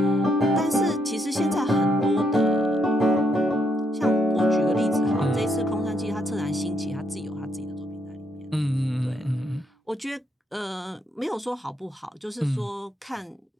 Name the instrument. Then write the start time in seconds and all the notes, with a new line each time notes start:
nylon-string guitar
Already playing: C3 G3 C4 D4 G4
0.24 C4 D4 G4
0.41 C3 G3 C4 D4 G4
0.56 C4 D4 G4
0.73 G3 C4 D4 G4
0.88 C4 D4 G4
1.35 G3 C4 D4 G4
1.52 C4 D4 G4
1.68 C3 G3 C4 D4 G4
2.01 G3 C4 D4 G4
2.17 C4 D4 G4
2.33 D3 F#3 A3 D4 F#4
2.84 A3 D4 F#4
3.00 D3 F#3 A3 D4 F#4
3.16 A3 D4 F#4
3.33 F#3 A3 D4 F#4
3.50 A3 D4 F#4
4.02 F#3 A3 D4 F#4
4.38 D3 F#3 A3 D4 F#4
4.74 F#3 A3 D4 F#4
4.93 A3 D4 F#4
5.06 G2
5.11 D3 E3
5.18 G3 B3
5.24 E4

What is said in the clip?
但是其实现在很多的，嗯。像我举个例子哈，这一次空山记他策然兴起，他自己有他自己的作品在里面。嗯嗯对，我觉得呃没有说好不好，就是说看